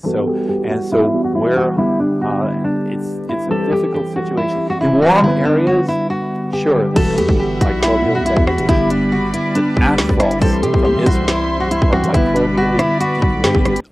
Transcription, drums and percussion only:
6.96 kick loud
6.96 closed hi-hat medium
6.96 crash loud
7.18 closed hi-hat medium
7.29 kick medium
7.61 kick loud
7.61 closed hi-hat medium
7.83 snare loud
7.83 closed hi-hat medium
8.26 closed hi-hat medium
8.36 kick loud
8.47 cross-stick loud
8.58 closed hi-hat medium
8.69 kick loud
8.69 closed hi-hat medium
8.90 closed hi-hat medium
9.34 closed hi-hat medium
9.55 closed hi-hat medium
9.77 kick medium
9.98 snare loud
9.98 closed hi-hat medium
10.09 kick loud
10.20 cross-stick loud
10.20 closed hi-hat medium
10.31 closed hi-hat medium
10.41 kick loud
10.41 closed hi-hat medium
10.63 closed hi-hat medium
10.74 kick medium
11.06 kick loud
11.06 closed hi-hat medium
11.28 snare loud
11.28 closed hi-hat medium
11.71 closed hi-hat medium
11.82 kick loud
11.93 cross-stick medium
12.04 closed hi-hat medium
12.14 kick loud
12.14 closed hi-hat medium
12.36 closed hi-hat medium
12.79 cross-stick loud
12.79 closed hi-hat medium
13.01 closed hi-hat medium
13.22 kick medium
13.44 snare loud
13.44 closed hi-hat medium
13.54 kick loud
13.65 cross-stick medium
13.65 closed hi-hat medium
13.65 open hi-hat medium
13.76 closed hi-hat medium

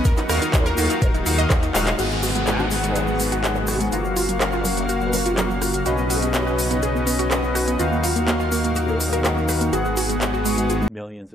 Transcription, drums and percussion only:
0.05 kick loud
0.05 closed hi-hat medium
0.05 shaker soft
0.17 clap soft
0.17 closed hi-hat soft
0.17 shaker soft
0.29 cross-stick medium
0.29 open hi-hat loud
0.29 shaker medium
0.42 closed hi-hat medium
0.42 shaker soft
0.54 kick loud
0.54 clap loud
0.54 closed hi-hat medium
0.54 shaker medium
0.66 closed hi-hat soft
0.66 shaker soft
0.77 open hi-hat medium
0.77 shaker medium
0.90 closed hi-hat medium
0.90 shaker soft
1.02 kick loud
1.02 closed hi-hat medium
1.02 shaker soft
1.14 closed hi-hat soft
1.14 shaker soft
1.26 open hi-hat loud
1.26 shaker loud
1.38 closed hi-hat medium
1.38 shaker soft
1.50 kick loud
1.50 clap loud
1.50 closed hi-hat medium
1.50 shaker soft
1.63 closed hi-hat soft
1.63 shaker soft
1.75 clap medium
1.75 open hi-hat medium
1.75 shaker loud
1.87 clap loud
1.87 closed hi-hat medium
1.87 shaker soft
1.99 closed hi-hat soft
1.99 crash medium
1.99 shaker soft
2.11 shaker soft
2.23 open hi-hat loud
2.23 shaker medium
2.35 closed hi-hat medium
2.35 shaker soft
2.47 clap loud
2.47 closed hi-hat medium
2.47 shaker soft
2.59 shaker soft
2.71 open hi-hat medium
2.71 shaker medium
2.84 closed hi-hat medium
2.84 shaker soft
2.95 closed hi-hat soft
2.95 shaker soft
3.07 shaker soft
3.19 open hi-hat medium
3.19 shaker medium
3.32 closed hi-hat medium
3.32 shaker soft
3.44 clap loud
3.44 closed hi-hat soft
3.44 shaker soft
3.55 shaker soft
3.67 cross-stick medium
3.67 open hi-hat medium
3.67 shaker medium
3.81 closed hi-hat medium
3.81 shaker soft
3.92 closed hi-hat soft
3.92 shaker soft
4.05 shaker soft
4.16 open hi-hat medium
4.16 shaker medium
4.29 closed hi-hat medium
4.29 shaker soft
4.41 clap loud
4.41 closed hi-hat medium
4.41 shaker soft
4.52 shaker soft
4.65 open hi-hat medium
4.65 shaker medium
4.77 closed hi-hat medium
4.77 shaker soft
4.89 closed hi-hat soft
4.89 shaker soft
5.01 shaker soft
5.13 open hi-hat loud
5.13 shaker medium
5.26 closed hi-hat medium
5.26 shaker soft
5.37 clap loud
5.37 closed hi-hat soft
5.37 shaker soft
5.51 shaker soft
5.62 cross-stick medium
5.62 open hi-hat medium
5.62 shaker medium
5.73 closed hi-hat medium
5.73 shaker soft
5.86 closed hi-hat soft
5.86 shaker soft
5.98 shaker soft
6.10 open hi-hat loud
6.10 shaker medium
6.22 closed hi-hat medium
6.22 shaker soft
6.34 clap loud
6.34 closed hi-hat soft
6.34 shaker medium
6.47 shaker soft
6.59 open hi-hat medium
6.59 shaker medium
6.71 closed hi-hat medium
6.71 shaker soft
6.82 closed hi-hat soft
6.82 shaker soft
6.96 shaker soft
7.07 open hi-hat loud
7.07 shaker medium
7.19 closed hi-hat medium
7.19 shaker soft
7.31 clap loud
7.31 closed hi-hat soft
7.31 shaker medium
7.44 shaker soft
7.55 cross-stick medium
7.55 open hi-hat medium
7.55 shaker medium
7.68 closed hi-hat medium
7.68 shaker soft
7.79 closed hi-hat soft
7.79 shaker soft
7.93 shaker soft
8.04 open hi-hat loud
8.04 shaker medium
8.16 closed hi-hat medium
8.16 shaker soft
8.28 clap loud
8.28 closed hi-hat soft
8.28 shaker soft
8.40 shaker soft
8.52 open hi-hat medium
8.52 shaker medium
8.64 closed hi-hat medium
8.64 shaker soft
8.75 closed hi-hat soft
8.75 shaker medium
8.88 shaker soft
9.00 open hi-hat loud
9.00 shaker medium
9.13 closed hi-hat medium
9.13 shaker soft
9.24 clap loud
9.24 closed hi-hat soft
9.24 shaker medium
9.38 shaker soft
9.48 cross-stick medium
9.48 open hi-hat medium
9.48 shaker medium
9.61 closed hi-hat medium
9.61 shaker soft
9.73 closed hi-hat soft
9.73 shaker soft
9.85 shaker soft
9.97 open hi-hat loud
9.97 shaker medium
10.10 closed hi-hat medium
10.10 shaker soft
10.21 clap loud
10.21 closed hi-hat soft
10.21 shaker soft
10.34 shaker soft
10.45 open hi-hat medium
10.45 shaker medium
10.58 closed hi-hat medium
10.58 shaker soft
10.70 closed hi-hat soft
10.70 shaker soft
10.82 shaker soft

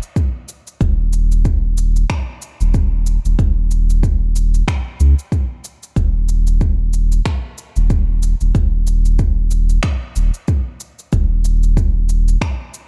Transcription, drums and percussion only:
0.03 cabasa soft
0.16 kick loud
0.16 cabasa soft
0.48 cabasa medium
0.67 cabasa soft
0.81 kick loud
0.81 cabasa soft
1.13 cabasa medium
1.32 cabasa soft
1.45 kick loud
1.45 cabasa soft
1.77 cabasa medium
1.96 cabasa soft
2.10 finger snap medium
2.10 kick loud
2.10 cabasa soft
2.42 cabasa medium
2.61 cabasa soft
2.74 kick loud
2.74 cabasa soft
3.06 cabasa medium
3.25 cabasa soft
3.39 kick loud
3.39 cabasa soft
3.71 cabasa medium
3.90 cabasa soft
4.03 kick loud
4.03 cabasa soft
4.36 cabasa medium
4.54 cabasa soft
4.68 finger snap medium
4.68 kick loud
4.68 cabasa soft
5.00 cabasa medium
5.19 cabasa soft
5.32 kick loud
5.32 cabasa soft
5.64 cabasa medium
5.83 cabasa soft
5.96 kick medium
5.96 cabasa soft
6.29 cabasa medium
6.47 cabasa soft
6.61 kick loud
6.61 cabasa soft
6.93 cabasa medium
7.12 cabasa soft
7.26 finger snap medium
7.26 kick loud
7.26 cabasa soft
7.58 cabasa medium
7.76 cabasa soft
7.90 kick loud
7.90 cabasa soft
8.23 cabasa medium
8.41 cabasa soft
8.55 kick loud
8.55 cabasa soft
8.87 cabasa medium
9.05 cabasa soft
9.19 kick loud
9.19 cabasa soft
9.51 cabasa medium
9.69 cabasa soft
9.83 finger snap medium
9.83 kick loud
9.83 cabasa soft
10.16 cabasa medium
10.34 cabasa soft
10.48 kick loud
10.48 cabasa soft
10.80 cabasa medium
10.99 cabasa soft
11.12 kick medium
11.12 cabasa soft
11.45 cabasa medium
11.63 cabasa soft
11.77 kick medium
11.77 cabasa soft
12.09 cabasa medium
12.28 cabasa soft
12.41 finger snap medium
12.41 kick medium
12.41 cabasa soft
12.74 cabasa medium

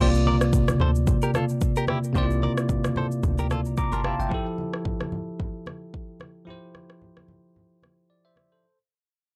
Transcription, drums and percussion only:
0.14 shaker soft
0.26 high conga medium
0.41 cross-stick medium
0.41 shaker medium
0.53 kick loud
0.53 low conga medium
0.53 shaker medium
0.68 cross-stick medium
0.68 high conga medium
0.68 shaker medium
0.80 high conga medium
0.80 low conga medium
0.95 shaker medium
1.07 kick loud
1.07 low conga medium
1.07 shaker medium
1.22 shaker medium
1.34 cross-stick medium
1.34 high conga medium
1.34 shaker soft
1.49 shaker soft
1.61 kick loud
1.61 shaker medium
1.76 shaker medium
1.87 cross-stick medium
1.87 high conga medium
2.04 shaker medium
2.15 kick loud
2.15 low conga medium
2.15 shaker medium
2.31 shaker soft
2.42 high conga medium
2.57 cross-stick medium
2.57 shaker medium
2.69 kick medium
2.69 low conga medium
2.69 shaker medium
2.84 cross-stick medium
2.84 high conga medium
2.84 shaker medium
2.96 high conga medium
2.96 low conga medium
3.12 shaker medium
3.23 kick loud
3.23 low conga medium
3.23 shaker medium
3.38 shaker medium
3.50 cross-stick medium
3.50 high conga medium
3.50 shaker soft
3.65 shaker soft
3.77 kick loud
3.77 shaker medium
3.92 shaker medium
4.04 cross-stick medium
4.04 high conga medium
4.20 shaker medium
4.31 kick loud
4.31 low conga medium
4.58 high conga medium
4.74 cross-stick medium
4.85 kick loud
4.85 low conga medium
5.01 cross-stick medium
5.01 high conga medium
5.12 high conga medium
5.12 low conga medium
5.40 kick loud
5.40 low conga medium
5.66 cross-stick medium
5.66 high conga medium
5.94 kick medium
6.20 cross-stick medium
6.20 high conga medium
6.48 low conga medium
6.75 cross-stick medium
6.75 high conga medium
6.90 cross-stick medium
7.02 low conga medium
7.17 cross-stick medium
7.17 high conga medium
7.28 high conga medium
7.28 low conga medium
7.56 low conga medium
7.83 cross-stick medium
7.83 high conga medium
8.36 cross-stick medium
8.36 high conga medium

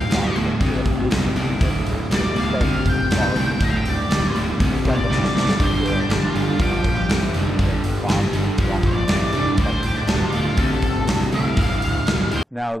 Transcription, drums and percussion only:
0.11 snare loud
0.11 open hi-hat medium
0.36 open hi-hat soft
0.61 kick medium
0.61 open hi-hat medium
0.86 kick medium
0.86 open hi-hat soft
1.11 snare loud
1.11 open hi-hat medium
1.36 open hi-hat soft
1.61 kick loud
1.61 open hi-hat medium
1.86 open hi-hat medium
2.11 snare loud
2.11 open hi-hat medium
2.36 open hi-hat medium
2.61 kick loud
2.61 open hi-hat medium
2.86 kick medium
2.86 open hi-hat medium
3.11 snare loud
3.11 open hi-hat medium
3.36 open hi-hat medium
3.61 kick loud
3.61 open hi-hat medium
3.85 open hi-hat medium
4.11 snare loud
4.11 open hi-hat medium
4.36 open hi-hat medium
4.60 kick loud
4.60 open hi-hat medium
4.85 kick medium
4.85 open hi-hat soft
5.12 snare medium
5.24 snare medium
5.37 snare medium
5.49 snare medium
5.60 kick loud
5.60 open hi-hat medium
5.86 open hi-hat medium
6.10 snare loud
6.10 open hi-hat medium
6.36 open hi-hat medium
6.60 kick loud
6.60 open hi-hat medium
6.84 kick medium
6.84 open hi-hat soft
7.10 snare loud
7.10 open hi-hat medium
7.34 open hi-hat medium
7.59 kick loud
7.59 open hi-hat medium
7.84 open hi-hat medium
8.09 snare loud
8.09 open hi-hat medium
8.33 open hi-hat medium
8.58 kick loud
8.58 open hi-hat medium
8.83 kick medium
8.83 open hi-hat soft
9.08 snare loud
9.08 open hi-hat medium
9.33 open hi-hat soft
9.57 kick loud
9.57 open hi-hat medium
9.83 open hi-hat medium
10.08 snare loud
10.08 open hi-hat medium
10.32 open hi-hat soft
10.57 kick loud
10.57 open hi-hat medium
10.82 kick medium
10.82 open hi-hat soft
11.08 snare loud
11.08 open hi-hat medium
11.32 open hi-hat medium
11.57 kick loud
11.57 open hi-hat medium
11.82 open hi-hat medium
12.07 snare loud
12.07 open hi-hat medium
12.32 open hi-hat medium

